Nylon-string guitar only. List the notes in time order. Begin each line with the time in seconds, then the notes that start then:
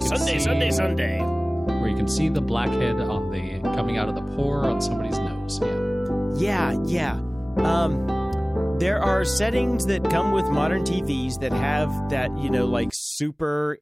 Already playing: D4
0.21 E4
1.20 F4
1.69 G4
2.66 A4
3.65 G4
4.64 F4
4.97 E4
5.12 G4
5.62 B4
7.58 A4
8.08 G4
9.06 B4
10.05 A4
10.54 G4
11.52 D4